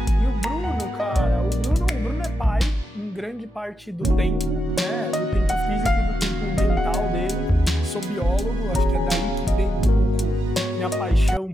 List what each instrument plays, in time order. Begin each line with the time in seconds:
Already playing: tine electric piano G#2 G#3 B3 F#4 A#4, ambient pad G#3 B3 F#4 A#4, grand piano G#5
0.07 808-style bass G#1, kick, closed hi-hat
0.43 grand piano A#5, finger snap, closed hi-hat
0.64 808-style bass D#2, grand piano F#5
0.80 closed hi-hat
1.00 grand piano D#5
1.09 tine electric piano A#2, grand piano D#5
1.14 808-style bass A#1, ambient pad A#2 D4, tine electric piano G#3 B3, grand piano D5, kick, closed hi-hat
1.19 tine electric piano D4 A#4
1.52 closed hi-hat
1.64 closed hi-hat
1.71 808-style bass A#1, kick
1.76 closed hi-hat
1.88 finger snap, closed hi-hat
2.24 closed hi-hat
2.44 808-style bass A#1, kick
2.60 kick, snare
4.01 tine electric piano D#3 A#3, ambient pad C#4, celesta C#5
4.05 808-style bass D#1, ambient pad D#3 A#3 F#4, tine electric piano C#4 D#4, kick, closed hi-hat
4.10 tine electric piano F#4
4.41 closed hi-hat
4.77 grand piano C#5, snare, closed hi-hat
5.13 grand piano D#5, closed hi-hat
5.33 808-style bass D#1, kick
5.49 grand piano F#5, closed hi-hat
5.85 808-style bass D#1, grand piano F5, kick, closed hi-hat
6.21 snare, closed hi-hat
6.54 808-style bass D#1, tine electric piano D#3 B3, ambient pad B3 G#4, grand piano D#5, kick
6.58 tine electric piano C#4 F#4, closed hi-hat
6.64 tine electric piano G#4
6.70 grand piano F5
6.77 grand piano F#5
6.94 celesta D#5, closed hi-hat
7.30 closed hi-hat
7.50 808-style bass D#2, kick
7.67 snare, closed hi-hat
8.03 closed hi-hat
8.22 808-style bass D#1, kick
8.39 closed hi-hat
8.73 808-style bass D#1, tine electric piano D#3 B3 C#4 F#4 A#5, celesta C#5, kick, closed hi-hat
8.78 tine electric piano G#4
8.95 tine electric piano G#5
9.10 tine electric piano F5, snare, closed hi-hat
9.47 808-style bass D#1, tine electric piano D#5, kick, closed hi-hat
9.79 tine electric piano G#2 G#3, ambient pad G#3 B3 F#4
9.83 808-style bass G#1, tine electric piano B3 F#4, ambient pad A#4, kick, closed hi-hat
9.89 tine electric piano A#4
10.19 closed hi-hat
10.56 grand piano C#5, snare, closed hi-hat
10.92 grand piano D#5, closed hi-hat
11.11 808-style bass G#1, kick
11.28 grand piano F#5, closed hi-hat